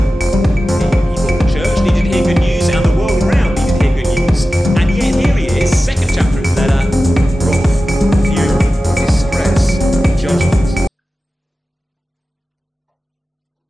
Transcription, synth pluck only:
0.09 C4
0.33 G3
0.57 F3
0.68 C4
0.81 F3
0.92 F3
1.16 F3
1.29 F3
1.40 G#3
1.53 C4
1.77 G3
2.01 F3
2.12 C4
2.25 F3
2.36 F3
2.60 F3
2.73 F3
2.84 G#3
2.97 C4
3.21 G3
3.45 F3
3.57 C4
3.69 F3
3.80 F3
4.05 F3
4.17 F3
4.29 G#3
4.41 C4
4.65 G3
4.89 F3
5.01 C4
5.13 F3
5.25 F3
5.49 F3
5.61 F3
5.73 F3
5.97 F3
6.09 F3
6.20 G#3
6.33 C#4
6.57 G3
6.81 F3
6.93 C4
7.05 F3
7.17 F3
7.41 F3
7.53 F3
7.64 G#3
7.77 C#4
8.01 G3
8.25 F3
8.37 C4
8.49 F3
8.61 F3
8.84 F3
8.97 F3
9.08 G#3
9.21 C#4
9.45 G3
9.69 F3
9.80 C4
9.93 F3
10.04 F3
10.28 F3
10.41 F3
10.52 G#3
10.65 C#4

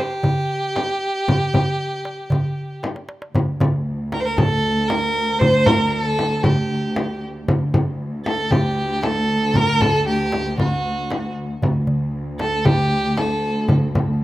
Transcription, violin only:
0.00 G4
4.13 A#4
4.20 C5
4.25 A#4
4.30 A#4
4.37 A4
4.88 A#4
5.39 C5
5.66 A#4
5.91 A#4
6.02 A4
6.43 G4
8.26 A4
8.52 G4
9.04 A4
9.56 A#4
9.81 A4
10.08 G4
10.59 F#4
12.40 A4
12.65 G4
13.18 A4

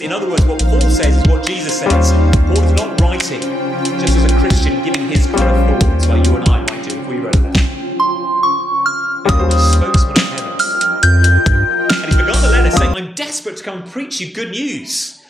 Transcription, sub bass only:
0.60 A#1
1.03 C2
1.90 D#2
2.99 A#1
4.07 A#1
4.50 C#2
5.38 A#1
5.81 D#2
6.46 F2
9.29 D#2
9.94 F2
11.03 F2
11.46 G2
12.33 A#1
12.77 D#2

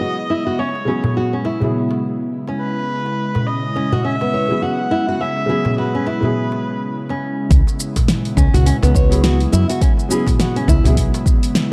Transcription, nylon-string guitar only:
0.01 F#4
0.30 E4
0.47 F#4
0.59 C#4
0.88 C#4
1.17 F#4
1.33 C#4
1.45 E4
2.48 C#4
3.76 C#4
3.93 F#4
4.04 C#4
4.22 B3
4.34 C#5
4.62 F#4
4.91 E4
5.08 F#4
5.20 C#4
5.49 C#4
5.78 F#4
5.95 C#4
6.07 E4
7.10 C#4
8.37 C#4
8.54 F#4
8.66 C#4
8.83 B3
8.95 C#5
9.24 F#4
9.52 E4
9.70 F#4
9.82 C#4
10.10 C#4
10.40 F#4
10.56 C#4
10.68 E4

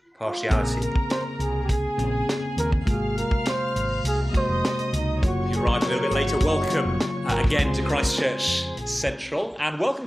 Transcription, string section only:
0.50 A#4 A#5
1.68 G#4 G#5
2.87 F5 F6
4.33 D#5 D#6
5.23 C#5 C#6
7.59 C5 C6
8.17 G#4 G#5
9.36 A#4 A#5

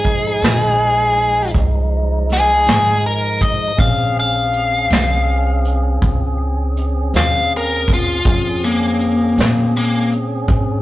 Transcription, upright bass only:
Already playing: G#1
0.42 A#1
1.55 C2
2.67 G#1
3.78 A#1
4.90 C2
6.02 C#2
7.14 D#2
8.26 F2
9.37 A#2
10.49 G#2

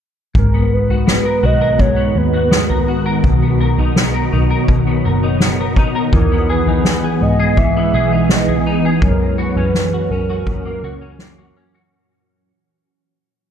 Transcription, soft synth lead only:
0.38 A#4
0.73 B4
1.45 D#5
1.80 C#5
2.17 B4
6.14 A#4
6.51 B4
7.22 D#5
7.58 E5
8.29 D#5
9.02 A#4
9.38 B4
10.10 A#4

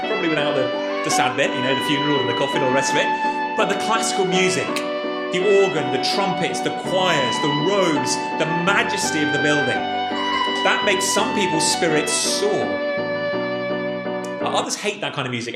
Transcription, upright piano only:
0.02 F#3 B3 D4
0.37 G3 B3 D4
0.73 G3 B3 D4
1.09 G3 B3 D4
1.44 G3 B3 D4
1.79 G3 B3 D4
2.16 G3 B3 D4
2.52 F#3 B3 D4
2.88 F#3 B3 D4
3.23 F#3 B3 D4
3.58 F#3 B3 D4
3.94 F#3 B3 D4
4.30 F#3 B3 D4
4.67 F#3 B3 D4
5.03 F#3 B3 D4
5.40 F#3 B3 D4
5.76 F#3 B3 D4
6.12 F#3 B3 D4
6.49 F#3 B3 D4
6.86 F#3 B3 D4
7.22 F#3 B3 D4
7.58 F#3 B3 D4
7.95 F#3 B3 D4
8.31 F#3 B3 D4
8.67 F#3 B3 D4
9.02 G3 B3 D4
9.37 G3 B3 D4
9.74 G3 B3 D4
10.10 G3 B3 D4
10.46 G3 B3 D4
10.82 G3 B3 D4
11.17 F#3 B3 D4
11.53 F#3 B3 D4
11.87 F#3 B3 D4
12.24 F#3 B3 D4
12.61 B3 D4
12.97 F#3 B3 D4
13.33 F#3 B3 D4
13.69 F#3 B3 D4
14.05 F#3 B3 D4
14.40 G#3 A#3 D4

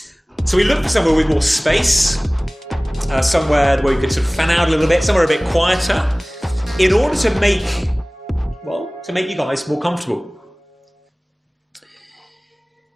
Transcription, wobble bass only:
0.39 D#1
0.62 F1
1.08 D#1
1.69 D#1
2.01 D#1
2.25 D#1
2.71 D#1
3.18 C#2
3.78 D#1
4.01 D#2
4.11 A#1
4.34 B1
4.80 A#1
5.41 A#1
5.73 A#1
5.97 A#1
6.43 A#1
7.13 A#1
7.36 A#1
7.60 A#1
8.29 D#1

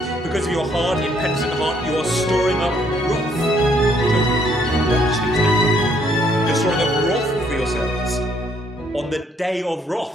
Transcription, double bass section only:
0.03 E2
0.26 D#2
0.48 C#2
0.70 B1
0.93 D#2
1.15 C#2
1.38 D#2
1.60 C#2
1.82 B1
2.04 A#1
2.25 B1
2.47 C#2
2.69 B1
2.91 C#2
3.13 D#2
3.35 E2
3.57 C#2
3.79 B1
4.00 A1
4.22 B1
4.45 C#2
4.66 D#2
4.88 B1
5.11 A1
5.33 G#1
5.55 A1
5.78 F#1
6.00 A1
6.68 C#2
7.38 B1
8.77 E2
9.00 E2

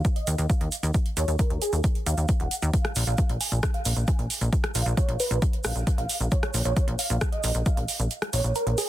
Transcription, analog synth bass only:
0.27 D#2
0.38 D#2
0.61 D#2
0.83 D#2
1.17 D#2
1.28 D#2
1.50 D#2
1.73 D#2
2.06 D#2
2.18 D#2
2.40 D#1
2.62 D#2
2.96 A#1
3.07 A#1
3.30 A#1
3.52 A#1
3.85 A#1
3.97 A#1
4.19 A#1
4.41 A#1
4.75 A#1
4.86 A#1
5.08 A#1
5.31 A#1
5.65 A#1
5.76 A#1
5.98 A#1
6.21 A#1
6.54 A#1
6.65 A#1
6.88 A#1
7.10 A#1
7.44 A#1
7.55 A#1
7.77 A#1
8.00 A#1
8.33 A#1
8.44 A#1
8.67 A#1

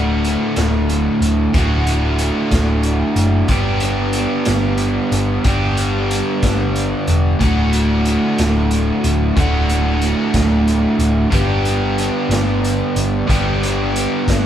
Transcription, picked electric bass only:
Already playing: D1
0.57 D1
1.21 D1
1.55 D1
2.51 D1
3.16 F#1
3.49 G1
4.47 G1
5.12 G1
5.45 G1
6.43 G1
7.08 E1
7.41 D1
8.39 D1
9.04 D1
9.37 D1
10.34 D1
10.99 D1
11.33 G1
12.29 G1
12.96 G1
13.29 G1
14.27 G1

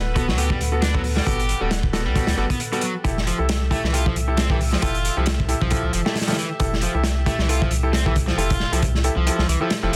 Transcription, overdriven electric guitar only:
0.16 B3
0.28 F#3
0.38 G4
0.50 G3
0.82 D4
0.94 F#3
1.16 G3
1.26 G4
1.61 G3
2.06 G3
2.38 G3
2.50 B3
2.73 G3
2.83 F#3
3.27 F3
3.72 A3
3.84 E3
3.94 F4
4.07 F3
4.38 C4
4.50 E3
4.73 F3
4.82 F4
5.18 F3
5.62 F3
5.94 F3
6.06 A3
6.29 F3
6.38 E3
6.83 F3
7.27 A3
7.39 E3
7.49 F4
7.61 F3
7.93 C4
8.06 E3
8.28 F3
8.37 F4
8.73 F3
9.17 F3
9.49 E3
9.62 F3
9.84 F3

